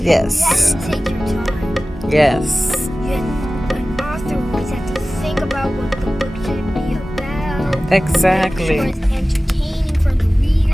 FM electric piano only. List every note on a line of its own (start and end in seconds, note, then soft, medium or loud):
0.09 0.30 F#2 medium
0.09 0.30 A3 medium
0.09 0.30 C#4 medium
0.09 0.30 E4 medium
0.09 0.30 G#4 medium
0.51 0.89 F#2 medium
0.51 0.89 A3 medium
0.51 0.89 C#4 medium
0.51 0.89 E4 medium
0.51 0.89 G#4 medium
0.92 1.18 F#2 medium
0.92 1.18 A3 medium
0.92 1.18 C#4 medium
0.92 1.18 E4 medium
0.92 1.18 G#4 medium
1.20 1.41 F#2 medium
1.20 1.41 A3 medium
1.20 1.41 C#4 medium
1.20 1.41 E4 medium
1.20 1.41 G#4 loud
1.62 1.83 F#2 medium
1.62 1.83 A3 medium
1.62 1.83 C#4 medium
1.62 1.83 E4 medium
1.62 1.83 G#4 medium
2.03 2.24 F#2 medium
2.03 2.24 A3 medium
2.03 2.25 C#4 medium
2.03 2.25 E4 medium
2.03 2.25 G#4 medium
2.31 2.52 D3 medium
2.31 2.52 A3 medium
2.31 2.52 B3 medium
2.31 2.53 E4 medium
2.31 2.53 F#4 loud
2.73 3.11 D3 medium
2.73 3.11 A3 medium
2.73 3.11 B3 medium
2.73 3.11 E4 medium
2.73 3.12 F#4 medium
3.14 3.40 D3 medium
3.14 3.40 A3 medium
3.14 3.40 B3 medium
3.14 3.40 E4 medium
3.14 3.40 F#4 medium
3.70 3.91 D3 medium
3.70 3.91 A3 medium
3.70 3.91 B3 medium
3.70 3.91 E4 medium
3.70 3.92 F#4 medium
4.25 4.47 D3 medium
4.25 4.47 A3 medium
4.25 4.47 B3 medium
4.25 4.47 E4 medium
4.25 4.47 F#4 medium
4.53 4.75 F#2 medium
4.53 4.75 A3 medium
4.53 4.75 C#4 medium
4.53 4.75 E4 medium
4.53 4.75 G#4 loud
4.95 5.33 F#2 medium
4.95 5.34 A3 medium
4.95 5.34 C#4 medium
4.95 5.34 E4 medium
4.95 5.34 G#4 medium
5.36 5.62 F#2 medium
5.36 5.62 A3 medium
5.36 5.63 C#4 medium
5.36 5.63 E4 medium
5.36 5.63 G#4 medium
5.64 5.85 F#2 medium
5.64 5.85 A3 medium
5.64 5.86 C#4 medium
5.64 5.86 E4 medium
5.64 5.86 G#4 loud
6.06 6.27 F#2 medium
6.06 6.27 A3 medium
6.06 6.27 C#4 medium
6.06 6.27 E4 medium
6.06 6.27 G#4 medium
6.47 6.69 F#2 medium
6.47 6.69 A3 medium
6.47 6.69 C#4 medium
6.47 6.69 E4 medium
6.47 6.69 G#4 medium
6.75 6.97 D3 medium
6.75 6.97 A3 medium
6.75 6.97 B3 medium
6.75 6.97 E4 medium
6.75 6.97 F#4 medium
7.18 7.56 D3 medium
7.18 7.56 A3 medium
7.18 7.56 B3 medium
7.18 7.56 E4 medium
7.18 7.56 F#4 medium
7.59 7.85 D3 medium
7.59 7.85 A3 medium
7.59 7.85 B3 medium
7.59 7.85 E4 medium
7.59 7.85 F#4 medium
8.14 8.36 D3 medium
8.14 8.36 A3 medium
8.14 8.36 B3 medium
8.14 8.36 E4 medium
8.14 8.36 F#4 medium
8.70 8.91 D3 medium
8.70 8.91 A3 medium
8.70 8.91 B3 medium
8.70 8.91 E4 medium
8.70 8.91 F#4 medium